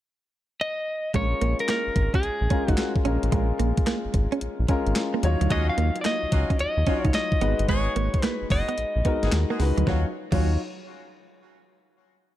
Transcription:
0.61 clean electric guitar D#5
1.14 analog synth bass A#1, grand piano G#3 C#4 F4 A#4, clean electric guitar G#3 C#5, kick, closed hi-hat
1.41 analog synth bass A#1, clean electric guitar A#3, closed hi-hat
1.59 clean electric guitar A#4, muted clean electric guitar stroke, closed hi-hat
1.68 clean electric guitar A#3 A#4, snare, clap, closed hi-hat
1.87 analog synth bass G#1
1.96 analog synth bass G#1, muted clean electric guitar stroke, kick, closed hi-hat
2.14 clean electric guitar C#4 G#4, kick, closed hi-hat
2.23 analog synth bass A#1, muted clean electric guitar stroke, closed hi-hat
2.41 analog synth bass A#1
2.50 grand piano G#3 C#4 F4 A#4, clean electric guitar C#4, kick, closed hi-hat
2.68 analog synth bass G#1, clean electric guitar D#4 F#4, kick, closed hi-hat
2.77 snare, clap, closed hi-hat
2.96 kick
3.05 analog synth bass A#1, grand piano G#3 C#4 F4 A#4, clean electric guitar C#4, closed hi-hat
3.23 analog synth bass A1, closed hi-hat
3.32 analog synth bass A#1, clean electric guitar G#3, grand piano G#3 C#4 F4 A#4, kick, closed hi-hat
3.59 analog synth bass A#1, clean electric guitar A#3, closed hi-hat
3.77 muted clean electric guitar stroke, kick, closed hi-hat
3.87 clean electric guitar A#3, snare, clap, closed hi-hat
4.05 analog synth bass G#1
4.14 analog synth bass G#1, muted clean electric guitar stroke, kick, closed hi-hat
4.32 clean electric guitar C#4, closed hi-hat
4.41 analog synth bass A#1, closed hi-hat
4.59 analog synth bass A#1
4.68 grand piano G#3 C#4 F4 A#4, clean electric guitar C#4, kick, closed hi-hat
4.87 analog synth bass G#1, closed hi-hat
4.96 snare, clap, closed hi-hat
5.14 clean electric guitar A#3
5.23 analog synth bass D#2, grand piano F#3 D#4 F4 C#5, muted clean electric guitar stroke, closed hi-hat
5.41 analog synth bass D2, clean electric guitar F#3, closed hi-hat
5.50 analog synth bass D#2, horn section F#3 C#4 F4 F#4, clean electric guitar G#3 D#5, kick, closed hi-hat
5.69 clean electric guitar F5
5.78 analog synth bass D#2, clean electric guitar A#3, closed hi-hat
5.96 muted clean electric guitar stroke, closed hi-hat
6.01 clean electric guitar A#3 D5, snare, clap, closed hi-hat
6.06 clean electric guitar D#5
6.23 analog synth bass C#2
6.32 analog synth bass C#2, horn section F#3 C#4 F4 F#4, muted clean electric guitar stroke, kick, closed hi-hat
6.50 clean electric guitar C#4, kick, closed hi-hat
6.59 analog synth bass D#2, clean electric guitar D#5, muted clean electric guitar stroke, closed hi-hat
6.77 analog synth bass D#2
6.86 grand piano F#3 D#4 F4 C#5, horn section F#3 C#4 F4 F#4, clean electric guitar C#4, kick, closed hi-hat
7.05 analog synth bass C#2, clean electric guitar D#4, kick, closed hi-hat
7.14 clean electric guitar D#5, snare, clap, closed hi-hat
7.32 kick
7.41 analog synth bass G#1, grand piano G#3 D#4 F#4 B4, clean electric guitar B3, closed hi-hat
7.59 analog synth bass G1, closed hi-hat
7.68 analog synth bass G#1, clean electric guitar G#3 C#5, horn section G#3 B3 F#4 G#4, kick, closed hi-hat
7.96 analog synth bass G#1, clean electric guitar A#3, closed hi-hat
8.14 muted clean electric guitar stroke, kick, closed hi-hat
8.23 clean electric guitar A#3 B4, snare, clap, closed hi-hat
8.42 analog synth bass F#1
8.50 analog synth bass F#1, horn section G#3 B3 F#4 G#4, clean electric guitar D#5, muted clean electric guitar stroke, kick, open hi-hat
8.69 clean electric guitar B3, closed hi-hat
8.78 analog synth bass A#1, closed hi-hat
8.96 analog synth bass A#1
9.05 grand piano G#3 D#4 F#4 A#4, clean electric guitar B3, kick, closed hi-hat
9.23 analog synth bass G#1, horn section G#3 B3 F#4 G#4, snare, closed hi-hat
9.32 analog synth bass D#2, snare, clap, closed hi-hat
9.50 horn section G#3 B3 F#4 G#4, clean electric guitar A#3
9.60 analog synth bass C#2, grand piano G#3 D#4 F#4 B4, muted clean electric guitar stroke, snare, open hi-hat
9.77 analog synth bass D2, clean electric guitar F#3, closed hi-hat
9.86 analog synth bass D#2, clean electric guitar F#3, horn section F#3 C#4 F4 F#4, grand piano F#3 D#4 F4 C#5, kick, snare
10.31 analog synth bass D#2, clean electric guitar F#3, horn section F#3 C#4 F4 F#4, grand piano F#3 D#4 F4 C#5, kick, crash

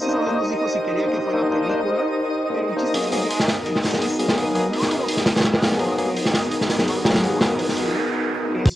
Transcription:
Already playing: synth texture D#4 D#6
0.09 tine electric piano A#3 D4 D#4 C5, analog synth pad D#4 G4 A#4 C5 D#5
0.27 tine electric piano A#3 D4 D#4 C5
1.07 tine electric piano A#3 D4 D#4 C5
1.34 tine electric piano A#3 D4 D#4 C5
1.52 tine electric piano A#3 D4 D#4 C5
1.69 tine electric piano A#3 D4 D#4 C5
2.50 tine electric piano A#3 D4 D#4 C5
2.77 tine electric piano A#3 D4 D#4 C5
2.94 tine electric piano F#3 A#3 B3 G#4, analog synth pad B3 D#4 F#4 G#4 A#4, open hi-hat
3.12 tine electric piano F#3 A#3 B3 G#4, open hi-hat
3.31 open hi-hat
3.40 snare
3.48 snare, open hi-hat
3.66 open hi-hat
3.75 snare
3.84 snare, open hi-hat
3.93 tine electric piano F#3 A#3 B3 G#4, snare
4.02 open hi-hat
4.19 tine electric piano F#3 A#3 B3 G#4, open hi-hat
4.28 snare
4.37 tine electric piano F#3 A#3 B3 G#4, open hi-hat
4.55 tine electric piano F#3 A#3 B3 G#4, open hi-hat
4.73 open hi-hat
4.82 snare
4.91 open hi-hat
5.09 open hi-hat
5.17 snare
5.26 snare, open hi-hat
5.36 tine electric piano F#3 A#3 B3 G#4, snare, open hi-hat
5.40 snare, open hi-hat
5.44 snare, open hi-hat
5.54 snare, open hi-hat
5.62 tine electric piano F#3 A#3 B3 G#4, snare, open hi-hat
5.72 snare
5.79 tine electric piano F#3 A#3 B3 G#4, analog synth pad B3 D#4 F#4 G#4 A#4, open hi-hat
5.98 tine electric piano F#3 A#3 B3 G#4, open hi-hat
6.16 open hi-hat
6.25 snare
6.34 snare, open hi-hat
6.51 open hi-hat
6.61 snare
6.69 snare, open hi-hat
6.79 tine electric piano F#3 A#3 B3 G#4, snare
6.88 open hi-hat
7.05 tine electric piano F#3 A#3 B3 G#4, snare, open hi-hat
7.10 snare, open hi-hat
7.14 snare, open hi-hat
7.23 tine electric piano F#3 A#3 B3 G#4, open hi-hat, noise sweep
7.41 tine electric piano F#3 A#3 B3 G#4, snare, open hi-hat
7.59 open hi-hat
7.69 snare
7.77 open hi-hat
8.66 808-style bass C2, tine electric piano A#3 D4 D#4 C5, kick, open hi-hat, crash

